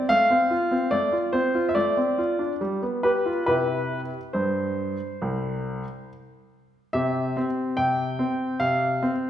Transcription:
0.09 A3 F5
0.30 C4
0.50 F4
0.71 C4
0.91 A3 D5
1.13 F4
1.33 C4 C5
1.55 F4
1.69 E5
1.75 A3 D5
1.97 C4
2.18 F4
2.39 D4
2.61 G3
2.83 B3
3.03 G4 B4
3.26 F4
3.46 C3 E4 G4 B4
4.33 G2 C5
5.22 C2
6.93 C3 C4 G4 E5
7.37 C4
7.77 C3 G5
8.19 C4
8.60 C3 F5
9.03 C4

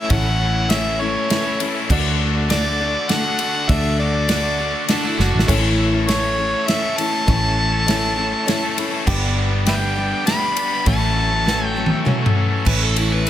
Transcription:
Already playing: A3 E4 A4 C#5 E5
0.10 A1 A2 E3 A3 C#4 E4 A4 C#5 F#5 B5, kick, ride
0.40 E3 A3 C#4 E4
0.56 A3 C#4 E4
0.69 A2 E3 A3 C#4 E4 A4 C#5 E5, snare, ride
0.99 E3 A3 C#4 E4 A4 C#5
1.15 A3 C#4 E4
1.29 A3 C#4 E4 A4 B4, snare, ride
1.44 A3 C#4 E4
1.59 E3 A3 C#4 E4 A4, ride
1.74 A3 C#4 E4
1.89 D2 D3 A3 D4 F#4 A4 D5 F#5 D6, kick, crash
2.20 D3 A3 D4 F#4
2.34 A3 D4 F#4
2.49 D3 A3 D4 F#4 A4 D5, snare, ride
2.79 D3 A3 D4 F#4 A4
2.94 A3 D4 F#4
3.08 A3 D4 F#4 A4 D5 F#5, snare, ride
3.24 A3 D4 F#4
3.39 D3 A3 D4 F#4 A4, ride
3.55 A3 D4 F#4
3.68 D2 D3 A3 F#4 A4 D5 E5, kick, ride
3.72 D4 F#4
3.99 D3 A3 D4 F#4 D5
4.14 A3 D4 F#4
4.28 D3 A3 D4 F#4 A4 D5, snare, ride
4.59 D3 A3 D4 F#4 A4
4.73 A3 D4 F#4
4.88 A3 D4 F#4 A4 D5, snare, ride
5.04 A3 D4 E4 F#4
5.17 F#1 D3 A3 D4 F#4 A4, snare
5.32 A1 A3 D4 F#4
5.39 snare
5.47 A1 A2 E3 A3 C#4 E4 A4 C#5 E5 C#6, kick, ride, crash
5.78 E3 A3 C#4 A4
5.93 A3 C#4 A4
6.06 A2 E3 A3 C#4 E4 A4 B4 C#5, snare, ride
6.38 E3 A3 C#4 E4 A4
6.53 A3 C#4 A4
6.67 A3 C#4 E4 A4 C#5 E5, snare, ride
6.83 A3 C#4 A4
6.97 E3 A3 C#4 E4 A4 A5, ride
7.11 A3 C#4 A4
7.27 A1 A2 E3 A3 C#4 E4 A4 C#5, kick, ride
7.57 E3 A3 C#4 A4
7.72 A3 C#4 A4
7.86 A2 E3 A3 C#4 E4 A4 C#5, snare, ride
8.17 E3 A3 C#4 E4 A4
8.31 A3 C#4 A4
8.46 A3 C#4 E4 A4 C#5 E5, snare, ride
8.62 A3 C#4 A4
8.76 E3 A3 C#4 E4 A4 B5, ride
8.92 A3 C#4 A4
9.06 G1 G2 D3 G3 B3 D4 G4 B4 D5 G5 D6, kick, crash
9.36 G3 B3 D4 G4
9.50 G3 B3 D4 G4
9.65 G2 D3 G3 B3 D4 G4 B4 D5 E5 G5, snare, ride
9.96 G3 B3 D4 G4
10.12 G3 B3 D4 G4
10.25 G3 B3 D4 G4 B4 E5 B5, snare, ride
10.42 G3 B3 D4 G4
10.57 G3 B3 D4 G4, ride
10.72 G3 B3 D4 G4
10.85 A1 A2 E3 F#3 A3 C#4 F#4 A4 C#5 E5 F#5 A5 C#6, kick, ride
11.16 E3 A3 C#4 A4
11.31 A3 C#4 A4
11.45 A2 E3 F#3 A3 C#4 F#4 A4 B4, snare
11.67 G5
11.75 E3 F#3 A3 C#4 F#4 A4
11.86 high tom
11.91 A3 C#4 A4
12.05 F#3 A3 C#4 F#4 A4 C#5, mid tom
12.21 A3 C#4 A4
12.26 mid tom
12.35 E3 A3 C#4 A4
12.51 A3 C#4 A4
12.66 A1 A2 E3 A3 C#4 E4 A4 B4 C#5 E5 C#6, kick, crash
12.82 A4
12.96 E4, ride
13.12 B4
13.26 A3

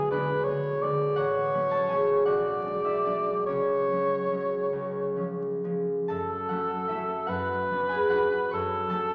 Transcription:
Already playing: B1 D3 G#3 B3 E4 G#4 E5
0.11 D3 G#3 B3 D4 B4 D5
0.44 D3 G#3 C#5
0.48 B3
0.82 D3 G#3 B3 D5
1.16 A1 F#4 C#5 F#5
1.53 F#3 A3 C#4
1.71 A4 A5
1.89 F#3 A3 C#4 G#4 G#5
2.26 B1 F#4 D5 F#5
2.65 F#3 G#3 D4
2.85 E4 E5
3.05 F#3 G#3 D4 D5
3.46 C#2 C#4 C#5
3.91 F#3 G#3 C#4
4.31 F#3 G#3 C#4
4.73 C#2
5.16 F3 G#3 C#4
5.64 F3 G#3 C#4
6.08 F#2 A4 A5
6.49 F#3 A3 C#4 F#4 F#5
6.88 F#3 A3 C#4 E4 E5
7.27 F#2 F#4 B4 F#5
7.70 F#3 B3 D4
7.89 G#4 G#5
8.10 F#3 B3 D4 F#4 F#5
8.51 F#2 A4 C#5 C#6
8.90 F#3 A3 C#4 A4 A5

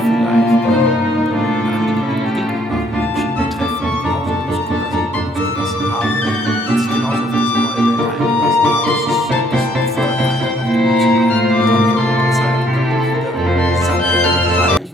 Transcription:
0.00 A#2 A#3 D4
0.20 F4
0.65 G2 D#4 C5
0.87 A#4
1.33 A2 D4 F4 A4
2.02 A2 C#4 E4
2.24 G4
2.48 F4
2.70 D2 D4 F4
2.92 D2 D4 F4 A5
3.15 D2 D4 F4
3.36 E2 C#4 A4 E6
3.59 E2 C#4 A4 D6
3.81 E2 C#4 A4 C#6
4.04 F2 D4 A4 A#5
4.26 F2 D4 A4 A5
4.47 F2 D4 A4 A#5
4.70 F2 D4 A4 A5
4.92 F2 D4 A4 A#5
5.13 F2 D4 A4 C6
5.35 G2 D4 A#4 E6
5.58 G2 D4 A#4 D6
5.80 G2 D4 A#4
6.01 A2 D4 F#4 A6
6.22 A2 D4 G6
6.26 F#4
6.45 A2 D4 F#4 F#6
6.67 A#2 D4 G4 E6
6.89 A#2 D4 G4 D6
7.10 A#2 D4 G4 E6
7.32 A#2 D4 G4 D6
7.54 A#2 D4 G4
7.76 A#2 D4 G4
7.98 D3 F4 A#4
8.19 D3 F4 A#4 A#5
8.42 D3 F4 A#4
8.63 D3 F4 A#4 D6
8.85 D3 F4 A#4 C6
9.06 D3 F4 A#4 A#5
9.29 C3 E4 C5 A5
9.52 C3 E4 C5 G5
9.74 C3 E4 C5 A5
9.97 C3 E4 C5 G5
10.18 C3 E4 C5
10.39 C3 E4 C5
10.61 A#2 E4 C5
10.86 A#5
11.29 A2 F4 C5 F6
11.53 D6
11.65 A#4
11.98 C3 F4 A4 C6
12.66 C3 E4 G4
12.90 A4
13.13 A#4
13.35 F2 C4 A4
13.46 F4 C5
13.56 C4 A4 C6
13.68 F4 C5
13.80 C4 A4 E6
13.91 F4 C5
14.02 F2 C4 A4 G6
14.12 F4 C5
14.24 C4 A4 F6
14.36 F4 C5
14.46 C4 A4 E6
14.57 F4 C5
14.68 F2 G4 A#4 D6

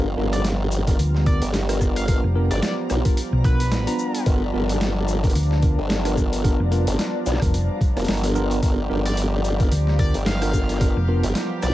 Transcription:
Already playing: G1 F3 G3 B3 F4 G4 F5 A#5
0.17 G1 B3 D4 F4 A#4
0.33 D5, closed hi-hat
0.44 snare, closed hi-hat
0.72 D5, closed hi-hat, shaker
0.87 B3 D4 F4 A#4, kick, closed hi-hat
0.99 D2, closed hi-hat
1.15 snare
1.26 B3 D4 F4 A#4 D5, kick, closed hi-hat
1.42 G1, closed hi-hat
1.54 snare, closed hi-hat
1.69 B3 D4 F4 A#4, cross-stick, closed hi-hat
1.81 kick, cross-stick, shaker
1.96 F5, closed hi-hat
2.08 B3 D4 F4 A#4 F5, kick, closed hi-hat
2.24 F1
2.35 B3 D4 F4 A#4
2.51 G1 D5, closed hi-hat
2.62 D5, snare, closed hi-hat
2.90 B1, cross-stick, closed hi-hat, shaker
3.05 B3 D4 F4 A#4, kick, closed hi-hat
3.17 closed hi-hat
3.32 B1
3.44 B3 D4 F4 A#4 B4, kick, closed hi-hat
3.60 closed hi-hat
3.72 snare, closed hi-hat
3.87 B3 D4 F4 A#5, closed hi-hat
3.99 shaker
4.14 closed hi-hat
4.26 G1 B3 D4 F4 A#4, kick, closed hi-hat
4.53 G1 B3 D4 F4 A#4
4.69 closed hi-hat
4.81 snare, closed hi-hat
5.08 closed hi-hat, shaker
5.23 B3 D4 F4 A#4, kick, closed hi-hat
5.30 closed hi-hat
5.35 D2, closed hi-hat
5.43 closed hi-hat
5.51 snare
5.62 B3 D4 F4 A#4, kick, closed hi-hat
5.78 G1
5.90 snare, closed hi-hat
6.05 B3 D4 F4 A#4, cross-stick, closed hi-hat
6.17 kick, cross-stick, shaker
6.33 closed hi-hat
6.44 B3 D4 F4 A#4, kick, closed hi-hat
6.60 F1
6.72 B3 D4 F4 A#4, closed hi-hat
6.87 G1, closed hi-hat
6.99 snare, closed hi-hat
7.26 B1, cross-stick, closed hi-hat, shaker
7.29 cross-stick
7.32 cross-stick
7.34 cross-stick
7.40 F1 B3 D4 F4 A#4, kick, cross-stick, closed hi-hat
7.54 closed hi-hat
7.81 kick, closed hi-hat
7.96 F1 B3 D4 F4 A#4, cross-stick, closed hi-hat
7.99 closed hi-hat
8.05 snare, closed hi-hat
8.08 G1, closed hi-hat
8.13 closed hi-hat
8.17 closed hi-hat
8.24 B3 D4 F4 A#4, closed hi-hat
8.35 B3 D4 F4 A#4, shaker
8.51 closed hi-hat
8.62 G1 B3 D4 F4 G4 A#4, kick, closed hi-hat
8.89 G1 B3 D4 F4 A#4
9.05 D5, closed hi-hat
9.17 closed hi-hat
9.45 F5, closed hi-hat, shaker
9.60 B3 D4 F4 A#4, kick, closed hi-hat
9.72 D2, closed hi-hat
9.87 snare
9.99 B3 D4 F4 A#4 D5, kick, closed hi-hat
10.14 G1, closed hi-hat
10.26 F5, snare, closed hi-hat
10.42 B3 D4 F4 A#4, cross-stick, closed hi-hat
10.54 kick, cross-stick, shaker
10.59 cross-stick
10.63 cross-stick
10.69 cross-stick, closed hi-hat
10.72 cross-stick
10.77 F4, kick, cross-stick, closed hi-hat
10.81 B3 D4 A#4
10.96 F1
11.08 B3 D4 F4 A#4
11.23 G1, closed hi-hat
11.35 snare, closed hi-hat
11.63 B1 D5, cross-stick, closed hi-hat, shaker

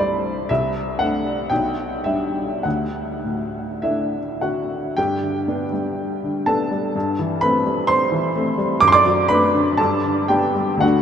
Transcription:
Already playing: C2 G2 A3 E4 C5 A5 B5
0.00 G3 D5
0.49 C2 E5
0.99 A3 D4 F#5
1.50 B1 G5
2.04 G3 D4 E5
2.63 D2 F#5
3.24 A2
3.82 A3 D4 E4 E5
4.41 D3 F#4 F#5
4.97 G2 G4 G5
5.22 D3
5.48 B3 D4
5.72 G3
6.23 D3
6.46 B3 D4 A4 A5
6.71 G3
6.95 G2
7.19 E3
7.41 A3 C4 B4 B5
7.66 G3
7.87 C5 C6
8.12 E3
8.35 A3 C4
8.58 G3
8.80 F#2 D6
8.88 C6
8.92 D5 D6
9.05 F#3
9.29 A3 D4 B4 B5
9.53 D3
9.77 G2 A4 A5
10.04 D3
10.28 B3 D4 G4 G5
10.55 G3
10.77 D2 D3 A3 D4 F#5
10.82 F#4

